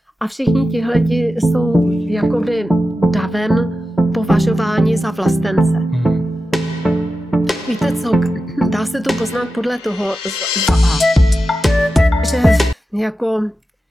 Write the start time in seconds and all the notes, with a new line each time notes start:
0.46 E3 A3 C4 A4
0.94 E3 A3 C4 A4
1.42 E3 A3 C4 A4
1.74 F3 A3 D4 A4
2.22 F3 A3 D4 A4
2.70 F3 A3 D4 A4
3.02 F3 A3 C4 A4
3.50 F3 A3 C4 A4
3.97 F3 A3 C4 A4
4.29 E3 G3 C4 G4
4.77 E3 G3 C4 G4
5.25 E3 G3 C4 G4
5.57 E3 A3 C4 A4
6.05 E3 A3 C4 A4
6.52 E3 A3 C4 A4, cross-stick, snare
6.85 F3 A3 D4 A4
7.32 F3 A3 D4 A4
7.49 cross-stick, snare
7.81 F3 A3 D4 A4
8.13 F3 A3 C4 A4
8.60 F3 A3 C4 A4
9.08 F3 A3 C4 A4, cross-stick, snare
9.41 reverse cymbal
10.68 A1 E3 A3 C4 A4, kick, closed hi-hat, crash, high woodblock
11.00 E5, closed hi-hat, cabasa
11.16 G1 E3 A3 C4 A4, kick
11.32 closed hi-hat
11.49 high woodblock
11.64 A1 E3 A3 C4 A4 D5, cross-stick, snare, closed hi-hat, cabasa
11.96 D2 F3 A3 D4 A4 E5, kick, closed hi-hat
12.12 high woodblock
12.28 closed hi-hat, cabasa
12.44 C2 F3 A3 D4 A4 E5
12.60 cross-stick, snare, closed hi-hat